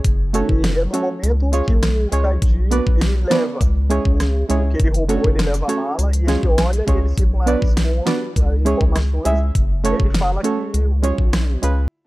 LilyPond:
<<
  \new Staff \with { instrumentName = "Synth stab" } { \time 4/4 \key fis \minor \tempo 4 = 101 r8 <a cis' fis' a' cis''>8 r8 <a cis' fis' a' cis''>8 r8 <gis cis' eis' gis' cis''>8 r8 <gis cis' eis' gis' cis''>8 | r8 <b d' fis' b' d''>8 r8 <b d' fis' b' d''>8 r8 <gis cis' e' gis' cis''>8 r8 <gis cis' e' gis' cis''>8 | r8 <a cis' fis' a' cis''>8 r8 <a cis' fis' a' cis''>8 r8 <gis cis' eis' gis' cis''>8 r8 <gis cis' eis' gis' cis''>8 | r8 <b d' fis' b' d''>8 r8 <b d' fis' b' d''>8 r8 <gis cis' e' gis' cis''>8 r8 <gis cis' e' gis' e''>8 |
r8 <a cis' fis' a' cis''>8 r8 <a cis' fis' a' cis''>8 r8 <gis cis' eis' gis' cis''>8 r8 <gis cis' eis' gis' b'>8 | }
  \new Staff \with { instrumentName = "Analog synth bass" } { \clef bass \time 4/4 \key fis \minor fis,,8. fis,,8. r8 cis,8. b,,8. cis,8 | b,,8. b,,8. r8 cis,8. cis,8. cis,8 | fis,,8. fis,,8. r8 cis,8. b,,8. cis,8 | b,,8. b,,8. r8 cis,8. cis,8. cis,8 |
fis,,8. fis,,8. r8 cis,8. b,,8. cis,8 | }
  \new DrumStaff \with { instrumentName = "Drums" } \drummode { \time 4/4 <hh bd>8 hh16 bd16 <hh sn>8 hh8 hh8 hh16 bd16 <hh ss sn>8 hh8 | <hh bd>8 hh16 bd16 <hh sn>8 <hh sn>8 <hh bd>8 hh16 bd16 <hh ss sn>8 hh8 | <hh bd>16 hh16 hh16 bd16 <hh ss sn>16 hh16 hh8 hh16 hh16 <hh sn>16 bd16 <hh ss sn>16 hh16 <hh bd>8 | <hh bd>8 hh16 bd16 <hh sn>8 <hh sn>8 <hh bd>8 hh16 bd16 <hh ss sn>8 hh8 |
<hh bd>8 hh16 bd16 <hh sn>8 hh8 hh8 hh16 bd16 <hh ss sn>8 hh8 | }
>>